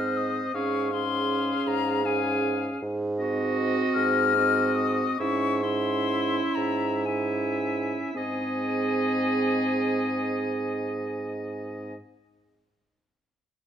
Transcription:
Already playing: G#2 C4 C5 D#5 F6
0.17 D#6
0.54 G#2 C#4 G#4 F5 C#6
0.91 C#4 G#4 F5 C6
1.67 G#2 A#5
2.04 C#4 G#4 F5 G#5
2.82 G#2
3.19 C4 F#4 D#5
3.94 G#2 F6
4.36 C4 F#4 D#5
4.75 D#6
5.19 G#2 C#4 E4 E5 C#6
5.62 C#4 E4 E5 C6
6.55 G#2 A#5
7.05 C#4 E4 E5 G#5
8.14 G#2 C4 G#4 D#5 G#5

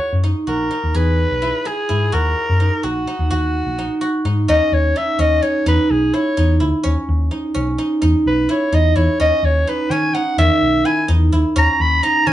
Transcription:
Already playing: E4 F#4 G#4 C#5
0.13 F#2
0.23 D#4
0.47 A#1 F#4 A#4
0.71 D#4
0.84 D#2
0.94 E2 G#4 B4
1.31 B1
1.42 E4
1.65 G#4
1.89 G#2 E4
2.12 D#2 F#4 A#4
2.49 F#2
2.60 D#4
2.83 A#1 F#4
3.07 D#4
3.19 D#2
3.30 D#2 F#4
3.66 A#1
3.78 D#4
4.01 F#4
4.25 G#2 D#4
4.48 D#2 C#4 D#5
4.72 D#2 C#5
4.96 D#4 E5
5.19 D#2 C#4 D#5
5.42 D#4 C#5
5.66 E2 D#4 B4
5.90 B1 G#4
6.14 E4 C#5
6.37 E2 D#4
6.60 D2 E4
6.83 D#2 C#4
7.09 D#2
7.31 D#4
7.54 B1 C#4
7.78 D#4
8.02 E2 D#4
8.26 B1 B4
8.49 E4 C#5
8.72 E2 D#4 D#5
8.96 E2 E4 C#5
9.20 D#2 C#4 D#5
9.43 D#2 C#5
9.67 D#4 B4
9.90 D#3 C#4 G#5
10.14 D#4 F#5
10.38 E2 D#3 E5
10.62 B1
10.85 E4 G#5
11.08 E2 D#4
11.32 D#2 E4
11.56 D#2 C#4 A#5
11.80 D#2 B5
12.03 D#4 A#5
12.27 D#3 C#4 G#5

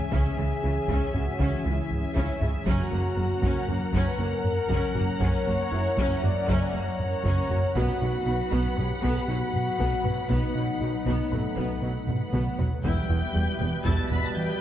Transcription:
Already playing: E3 C#4 G#4 C#5 E5 G#5
0.12 C#2 C#3 C#4 G#4, taiko
0.38 C#2 C#3 E3 G#3
0.63 C#2 C#3 E3
0.88 C#2 C#3 C#4, taiko
1.14 C#2 C#3 G#3 C#4 F#4, taiko low-mid
1.39 C#2 C#3 C#4, taiko
1.64 C#2 C#3 E3 G#3 E4
1.91 C#2, taiko low-mid
2.16 C#2 C#3 C#4, taiko
2.41 C#2 C#3 G#3 C#4, taiko low-mid
2.66 F#1 F#2 F#3 C#4 F#4 A#4 C#5 F#5 A#5, taiko
2.92 F#1 F#2 A#3
3.17 F#1 F#2 F#3 A#3
3.42 F#1 F#2 F#3 C#4, taiko
3.68 F#1 F#2 A#3 F#4 A#4, taiko low-mid
3.92 F#1 F#2 F#3 C#4 C#5, taiko
4.07 B4
4.18 F#1 F#2 A#3 A#4
4.44 F#2, taiko low-mid
4.69 F#1 F#2 F#3 C#4, taiko
4.95 F#1 F#2 A#3 F#4, taiko low-mid
5.19 F#1 F#2 F#3 A#3 C#4 A#4 C#5, taiko
5.46 F#1 F#2 A#3
5.71 F#1 F#2 F#3 A#3 E4 E5
5.97 F#1 F#2 F#3 C#4, taiko
6.23 F#1 F#2 A#3 F#4 D5, taiko low-mid
6.48 F#1 F#2 F#3 C#4 E5, taiko
6.61 D5
6.73 F#1 F#2 A#3 C#5
7.00 F#2, taiko low-mid
7.24 F#1 F#2 F#3 C#4 C#5, taiko
7.50 F#1 F#2 A#3 F#4, taiko low-mid
7.75 B1 B2 F#3 B3 F#4 B4 F#5 B5, taiko
8.01 B1 B2 F#3 D#4
8.26 B1 B2 D#3 D#4
8.52 B1 B2 B3, taiko
8.77 B1 B2 F#3 G4 B4, taiko low-mid
9.02 B1 B2 B3 A4, taiko
9.17 G4
9.28 B1 B2 F#3 D#4 F#4
9.53 B2, taiko low-mid
9.79 B1 B2 B3, taiko
10.04 B1 B2 F#3 B4, taiko low-mid
10.29 B1 B2 B3 D#4, taiko
10.55 B1 B2 F#3 D#4
10.80 B1 B2 D#3 D#4
11.05 B1 B2 B3, taiko
11.31 B1 B2 F#3 A3 A4 B4, taiko low-mid
11.57 B1 B2 B3, taiko
11.82 B1 B2 F#3 D#4
12.07 B2, taiko low-mid
12.33 B1 B2 B3, taiko mid
12.58 B1 B2 F#3 B4, taiko low
12.83 E1 E2 B2 E3 G3 B3 E4 G4 B4 E5 G5 G6, taiko
13.09 E1 E2 B3 E4
13.34 E1 E2 G3 G4
13.59 E1 E2 E3 B3
13.85 E1 E2 E3 E4 G4 A5 A6, taiko
14.10 E1 E2 G3 B3 B5 B6, taiko low-mid
14.24 A5 A6
14.36 E3 B4 G5 G6

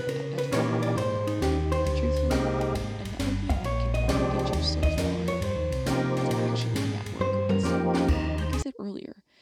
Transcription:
0.07 C#3 A#4, ride
0.38 B4, ride
0.52 A#2 E3 A#3 C#4 D#4 G4 C#5, snare, hi-hat pedal, ride
0.82 D5, ride
0.96 G#2 C5, ride
1.27 D#4, ride
1.41 D#2 G4, snare, hi-hat pedal, ride
1.72 C5, ride
1.85 D2, ride
2.16 ride
2.30 C2 G#3 A#3 C4 D#4 G4, snare, hi-hat pedal, ride
2.61 ride
2.74 G#1, ride
3.05 G#1, ride
3.19 G1, snare, hi-hat pedal, ride
3.49 G1 F5, kick, ride
3.63 A#1 C#5, ride
3.94 D#5, ride
4.08 C2 F3 G#3 C4 D4 G4 D5, snare, hi-hat pedal, ride
4.39 ride
4.53 D#2, ride
4.83 D#5, kick, ride
4.96 F2 A#4, snare, hi-hat pedal, ride
5.28 C#5, ride
5.41 G2 C5, ride
5.56 D#2
5.71 C2, ride
5.85 C3 F3 A#3 C4 D#4 G4, snare, hi-hat pedal, ride
6.16 snare, ride
6.30 A#2, ride
6.61 ride
6.74 G#2, snare, hi-hat pedal, ride
7.06 G#2, ride
7.19 G2 C5, high tom
7.49 A#4, high tom
7.63 F2 F3 A#3 C4 D#4 G4, snare, hi-hat pedal
7.94 D#4, snare
8.08 D#2, kick, crash
8.38 C5, ride
8.52 D2 G#4, hi-hat pedal, ride

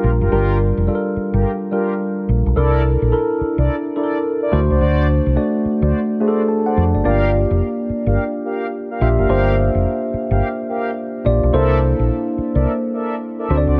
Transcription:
Already playing: G3 D4 F4 G4 A#4
0.04 A#1
0.21 F#1 F4 G4 A#4
0.31 G1 G3 D4 F4 G4 A#4
0.77 F1
0.87 G3 D4 F4 A4
0.95 A#4
1.16 muted fingered electric bass stroke
1.33 G1 F4 G4 A#4
1.72 G3 D4 F4 G4 A#4
2.29 A#1
2.46 B1
2.56 C2 D4 E4 A4 A#4 D5
3.02 A#1
3.12 D4 E4 A4 A#4
3.41 muted fingered electric bass stroke
3.57 C2 E4 A4 A#4 D5
3.96 D4 E4 A4 A#4 D5
4.04 A#4
4.42 E4 A4 A#4 D5
4.52 D2 A3 D4 F#4 C5
4.70 C#2 F#4 C5 D5
4.80 D2 F#4 C5 D5
5.26 C2
5.36 A3 D4 F#4 D5
5.65 muted fingered electric bass stroke
5.82 D2 F#4 C5 D5
6.20 A3 D4 F#4 G#4 C5 D5
6.28 A4
6.48 A5
6.66 F#4 C5 D5 F#5
6.77 F2
6.95 F#1 D5
7.04 G1 A#3 D4 F4 G4 A#4 D5 F5
7.50 F1
7.89 muted fingered electric bass stroke
8.06 G1 G4 A#4 F5
8.45 G4 A#4 F5
8.90 G4 A#4 F5
9.01 A#1 A#3 D4 F4 G4 E5
9.18 F#1 G4 A#4 F5
9.29 G1 A#3 D4 F4 G4 A#4 C5 F5
9.75 F1
10.14 muted fingered electric bass stroke
10.30 G1 G4 A#4 F5
10.69 G4 A#4 F5
11.25 A#1 A#3 D4 F4 G4 D5
11.43 B1
11.53 C2 A#3 D4 E4 A4 A#4 C5 D5 E5
11.99 A#1
12.38 muted fingered electric bass stroke
12.54 C2 A4 A#4 D5 E5
12.93 A4 A#4 D5 E5
13.38 A4 A#4 D5 E5
13.49 D2 C4 D4 F#4 A4 C5
13.57 D5
13.67 C#2 F#4 C5 D5

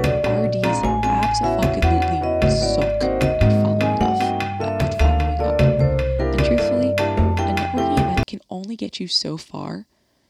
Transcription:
Already playing: B1 A3 C#4 D4 F#4
0.04 D5, high conga, high timbale, low timbale
0.23 A#1 A3 C#4 D4 F#4, high conga, high timbale
0.44 high conga
0.63 G#3 C4 D4 F4 A#5, high conga, high timbale
0.83 A1 G#5, high conga, low timbale
1.03 G#3 C4 D4 F4 G#5, high timbale
1.23 high conga, high timbale
1.42 B3 C#4 E4 F#4 E5, high conga
1.63 high conga, high timbale, low timbale
1.82 E2 B3 C#4 E4 F#4 F#5, high conga, high timbale
2.02 high conga, high timbale
2.21 B3 C#4 E4 F#4 D#5, high conga
2.41 G#1, high conga, high timbale, low timbale
2.61 B3 C#4 E4 F#4 D5
2.82 high conga, high timbale
3.01 A#3 C4 D#4 F#4 C5, high conga
3.21 D#5, high conga, high timbale, low timbale
3.40 G#2 A#3 C4 D#4 F#4, high conga, high timbale
3.62 high conga
3.79 A#3 C4 D#4 G#4 G#5, high conga, high timbale
4.00 G2 F#5, high conga, low timbale
4.19 A#3 C4 D#4 F#4 G5, high timbale
4.40 high conga, high timbale
4.59 A#3 D4 F4 A4 E5, high conga
4.80 high conga, high timbale, low timbale
4.99 D2 A#3 D4 F4 A4 F5, high conga, high timbale
5.20 high conga, high timbale
5.39 A#3 D4 F4 A4 D5, high conga
5.59 C2, high conga, high timbale, low timbale
5.79 A#3 D4 F4 A4 C5, high conga
5.99 high conga, high timbale
6.19 A#3 D4 E4 G4 A#4, high conga
6.38 D5, high conga, high timbale, low timbale
6.58 G2 A#3 D4 E4 A4, high conga, high timbale
6.79 high conga
6.98 A#3 D4 E4 G4 A5, high conga, high timbale
7.17 F2, high conga, low timbale
7.37 A#3 D4 E4 G4 G5, high timbale
7.57 high conga, high timbale
7.77 A3 C4 E4 G4 G5, high conga
7.97 high conga, high timbale, low timbale
8.16 A2 A3 C4 E4 G4 E5, high conga, high timbale

